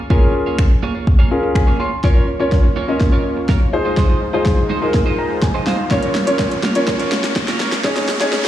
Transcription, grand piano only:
0.10 0.64 C#4 medium
0.10 0.64 F4 medium
0.10 0.64 G#4 medium
0.10 0.64 A#4 medium
1.31 1.71 C#4 medium
1.31 1.71 F4 medium
1.31 1.72 G#4 medium
1.31 1.72 A#4 medium
1.31 1.54 F5 medium
1.56 1.78 G#5 medium
1.80 2.02 C6 medium
2.04 2.24 C#4 medium
2.04 2.24 F4 medium
2.04 2.24 A#4 medium
2.04 2.24 C#5 medium
2.40 2.67 C#4 medium
2.40 2.67 F4 medium
2.40 2.67 A#4 medium
2.40 2.67 C#5 medium
2.88 3.42 C#4 medium
2.88 3.42 F4 medium
2.88 3.42 A#4 medium
2.88 3.42 D#5 medium
3.73 4.21 D#4 medium
3.73 4.22 F4 medium
3.73 4.22 G#4 medium
3.73 4.22 C5 loud
4.33 4.60 D#4 medium
4.33 4.60 F4 medium
4.33 4.61 G#4 medium
4.33 4.61 C5 medium
4.82 5.36 D#4 medium
4.82 5.36 F4 medium
4.82 5.36 G#4 medium
4.82 5.36 A#4 medium
5.18 5.41 A#5 medium
5.43 5.65 G#5 medium
5.67 5.89 F5 medium
5.91 6.11 C#4 medium
5.91 6.11 F4 medium
5.91 6.11 A#4 medium
5.91 6.11 C#5 medium
6.27 6.54 C#4 medium
6.27 6.54 F4 medium
6.27 6.54 A#4 medium
6.27 6.54 C#5 loud
6.75 7.29 C#4 medium
6.75 7.29 F4 medium
6.75 7.29 A#4 medium
6.75 7.29 C#5 medium
7.84 8.04 C#4 medium
7.84 8.05 D#4 medium
7.84 8.05 G#4 medium
7.84 8.05 C#5 medium
8.20 8.47 C#4 medium
8.20 8.47 D#4 medium
8.20 8.48 G#4 medium
8.20 8.48 C#5 loud

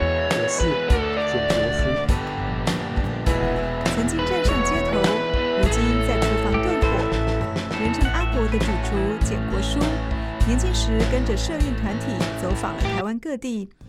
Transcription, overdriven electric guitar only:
0.00 0.88 E2 loud
0.00 0.88 B2 loud
0.00 0.89 E3 medium
0.00 0.89 G#3 loud
0.00 0.89 B3 loud
0.00 0.90 G#4 loud
0.90 2.07 D3 medium
0.90 2.07 A3 medium
0.90 2.08 D4 medium
0.90 2.08 F#4 medium
2.09 3.25 G2 loud
2.09 3.26 D3 loud
2.09 3.26 G3 loud
2.09 3.26 B3 loud
2.09 3.26 D4 loud
2.09 3.27 G4 loud
3.26 5.32 E2 medium
3.26 5.32 B2 loud
3.26 5.36 E3 loud
3.26 5.33 G#3 loud
3.26 5.33 B3 loud
3.26 5.34 E4 loud
5.35 5.64 E2 medium
5.35 5.63 B2 medium
5.35 5.64 E3 medium
5.35 5.63 G#3 medium
5.35 5.63 B3 medium
5.35 5.66 E4 medium
5.64 7.70 A2 medium
5.64 7.70 E3 medium
5.64 7.71 A3 loud
5.64 7.71 C#4 loud
5.64 7.71 E4 loud
7.72 8.01 A2 medium
7.72 8.01 E3 medium
7.72 8.01 A3 medium
7.72 8.00 C#4 medium
7.72 8.00 E4 medium
8.04 10.39 A2 medium
8.33 9.23 A3 medium
8.64 9.52 C#4 medium
8.93 11.30 E3 medium
9.24 9.81 A3 medium
9.52 10.98 C#4 medium
9.82 10.70 A3 medium
10.11 11.61 E4 medium
10.40 11.90 A2 medium
10.71 11.59 A3 medium
11.00 11.88 C#4 medium
11.31 12.78 E3 medium
11.61 12.18 A3 medium
11.89 12.80 C#4 medium
12.19 12.79 A3 medium
12.49 12.80 E4 medium
12.79 13.02 A2 medium
12.79 13.02 E3 medium
12.79 13.02 G3 medium

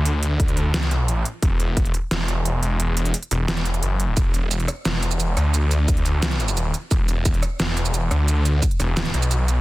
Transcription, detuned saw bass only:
0.00 0.86 D2 medium
0.86 1.08 C2 medium
1.08 1.24 A#1 medium
1.43 1.93 E1 medium
2.11 2.61 E1 medium
2.63 3.13 E1 loud
3.31 3.81 E1 medium
3.83 4.16 F#1 loud
4.85 5.36 E1 medium
5.37 6.73 D2 medium
6.91 7.41 E1 medium
7.60 8.10 E1 medium
8.11 8.61 D2 medium
8.80 9.13 E1 medium
9.14 9.61 B1 loud

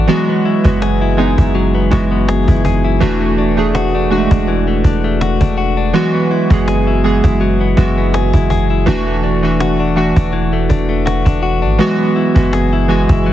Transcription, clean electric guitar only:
0.00 0.17 A3 medium
0.00 0.17 D4 medium
0.00 0.48 F#4 medium
0.09 1.54 F#3 medium
0.29 0.65 B3 medium
0.45 1.01 E4 medium
0.65 1.74 B3 medium
0.82 1.17 G#4 medium
1.01 1.38 E4 medium
1.18 2.27 G#4 medium
1.38 1.91 E4 medium
1.55 3.01 F#3 medium
1.75 2.11 B3 medium
1.91 2.47 E4 medium
2.11 3.21 B3 medium
2.28 2.64 G#4 medium
2.48 2.84 E4 medium
2.65 3.09 G#4 medium
2.84 3.38 E4 medium
3.01 4.48 E3 medium
3.21 3.57 A3 medium
3.38 3.94 D4 medium
3.58 4.66 A3 medium
3.75 4.11 F#4 medium
3.95 4.30 D4 medium
4.11 5.21 F#4 medium
4.31 4.83 D4 medium
4.48 5.94 E3 medium
4.68 5.03 A3 medium
4.84 5.39 D4 medium
5.04 6.02 A3 medium
5.21 5.57 F#4 medium
5.41 5.76 D4 medium
5.58 6.34 F#4 medium
5.77 6.02 D4 medium
5.94 7.40 F#3 medium
6.14 6.50 B3 medium
6.31 6.87 E4 medium
6.51 7.60 B3 medium
6.68 7.03 G#4 medium
6.87 7.24 E4 medium
7.04 8.13 G#4 medium
7.24 7.77 E4 medium
7.41 8.86 F#3 medium
7.61 7.97 B3 medium
7.77 8.33 E4 medium
7.98 9.06 B3 medium
8.14 8.49 G#4 medium
8.34 8.70 E4 medium
8.50 8.95 G#4 medium
8.70 9.23 E4 medium
8.87 10.32 E3 medium
9.07 9.42 A3 medium
9.23 9.79 D4 medium
9.43 10.52 A3 medium
9.60 9.96 F#4 medium
9.80 10.15 D4 medium
9.97 11.05 F#4 medium
10.16 10.68 D4 medium
10.33 11.79 E3 medium
10.53 10.88 A3 medium
10.69 11.24 D4 medium
10.89 11.87 A3 medium
11.06 11.42 F#4 medium
11.25 11.61 D4 medium
11.43 12.19 F#4 medium
11.62 11.87 D4 medium
11.79 13.26 F#3 medium
11.99 12.36 B3 medium
12.16 12.72 E4 medium
12.36 13.32 B3 medium
12.53 12.88 G#4 medium
12.73 13.09 E4 medium
12.89 13.32 G#4 medium
13.10 13.32 E4 medium
13.26 13.32 F#3 medium

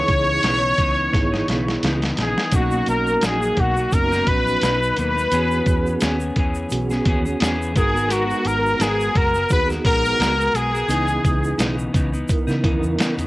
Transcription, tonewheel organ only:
0.00 0.60 B3 medium
0.00 0.60 D#4 medium
0.00 0.61 E4 medium
0.00 0.61 G#4 medium
1.12 1.99 B3 medium
1.12 1.99 D#4 medium
1.12 2.00 E4 medium
1.12 2.00 G#4 medium
2.52 3.39 A#3 medium
2.52 3.39 C#4 medium
2.52 3.39 D#4 medium
2.52 3.40 F#4 medium
3.92 4.78 B3 medium
3.92 4.79 C#4 medium
3.92 4.79 D#4 medium
3.92 4.80 F#4 medium
5.31 6.18 B3 medium
5.31 6.18 C#4 medium
5.31 6.19 F#4 medium
5.31 6.19 G#4 medium
6.70 7.57 B3 medium
6.70 7.58 C#4 medium
6.70 7.58 F#4 medium
6.70 7.58 G#4 medium
7.76 8.88 B3 medium
7.76 8.89 D#4 medium
7.76 8.89 F#4 medium
7.76 8.89 A#4 medium
9.49 10.36 B3 medium
9.49 10.36 D#4 medium
9.49 10.37 F#4 medium
9.49 10.38 G#4 medium
10.89 11.75 B3 medium
10.89 11.76 D#4 medium
10.89 11.76 E4 medium
10.89 11.77 G#4 medium
12.29 13.15 B3 medium
12.29 13.16 D#4 medium
12.29 13.16 E4 medium
12.29 13.17 A#4 medium

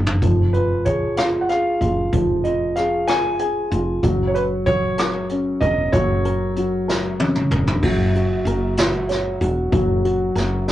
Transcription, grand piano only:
0.53 0.83 B4 medium
0.85 1.15 C#5 medium
1.17 1.23 F5 medium
1.41 1.49 F#5 medium
1.49 2.09 F5 medium
2.44 2.77 D#5 medium
2.76 3.09 F5 medium
3.08 3.38 G#5 loud
3.40 3.99 G#5 medium
4.27 4.34 C#5 medium
4.35 4.42 B4 medium
4.66 5.26 C#5 loud
5.61 5.90 D#5 medium
5.92 7.15 C#5 medium

